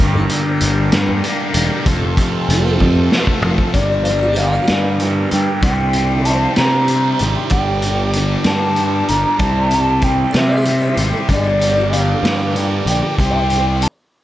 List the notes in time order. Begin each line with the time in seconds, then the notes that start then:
0.00 G1 G2 A#3 D4 G4 A#4, high conga
0.16 low conga
0.29 D3, closed hi-hat
0.61 G1 G3, closed hi-hat
0.92 G2 D3, snare, closed hi-hat, high conga, low conga
1.09 low conga
1.24 A#3, closed hi-hat
1.54 E1 G3, closed hi-hat
1.86 F1 F2 A3 C4 F4 A4, kick, closed hi-hat, high conga
2.02 low conga
2.17 C3, kick, closed hi-hat
2.49 F1 F3, closed hi-hat
2.65 low conga
2.80 F2 C3, kick, high conga
2.96 low conga
3.12 A3, snare
3.27 kick
3.42 F1 F3, floor tom
3.58 kick
3.73 G1 G2 D3 A#3 D4 G4 A#4 D5, kick, closed hi-hat
3.77 G3
4.05 G3, closed hi-hat
4.10 D3
4.36 G2 D3 G3 F5, closed hi-hat
4.67 G2 G3, snare, closed hi-hat
4.72 D3
4.99 G2 D3 G3, closed hi-hat
5.31 G2 D3 G3 G5, closed hi-hat
5.62 C2 C3 G3 C4 E4 C5 G5, kick, closed hi-hat
5.93 C4, closed hi-hat
5.98 G3
6.25 C3 G3 A5, closed hi-hat
6.30 C4
6.56 C3 C4 A#5, snare, closed hi-hat
6.63 G3
6.88 C3 G3, closed hi-hat
6.93 C4
7.19 G#1 C4, closed hi-hat
7.25 G3
7.50 G1 G2 G5, kick, closed hi-hat
7.54 D3 G3 A#4 D5
7.82 G3, closed hi-hat
7.87 D3
8.13 G2 D3, closed hi-hat
8.19 G3
8.44 G2 G3 A5, snare, closed hi-hat
8.50 D3
8.76 G2 D3, closed hi-hat
8.81 G3
9.08 G1 D3 G3 A#5, closed hi-hat
9.38 C2 C3 G3 E4 G4 C5 A5, kick, closed hi-hat
9.43 C4
9.71 G3 C4, closed hi-hat
10.02 C3 G3 G5, kick, closed hi-hat
10.07 C4
10.34 C3 C4 E5, snare, closed hi-hat
10.39 G3
10.65 C3 G3, closed hi-hat
10.70 C4
10.97 G#1 G3 C4, closed hi-hat
11.29 G1 G2 D3 G3 D4 A#4 D5, kick, closed hi-hat
11.61 D3 G3, closed hi-hat
11.92 G2 D3 G3 F5, closed hi-hat
12.23 G2 G3, snare, closed hi-hat
12.27 D3
12.55 G2 D3 G3, closed hi-hat
12.86 A#1 G3 G5, closed hi-hat
12.92 D3
13.18 C2 C3 G3 C4 E4 C5 G5, kick, closed hi-hat
13.50 G3 C4, closed hi-hat
13.82 C3 G3 A5, closed hi-hat